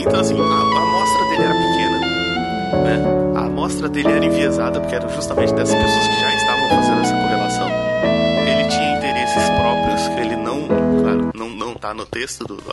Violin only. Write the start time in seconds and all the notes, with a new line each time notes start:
0.40 C#6
0.72 B5
1.36 A5
2.03 F5
2.37 F#5
5.70 A5
6.70 G#5
7.04 F#5
7.70 D#5
8.04 E5
8.72 F#5
9.05 G#5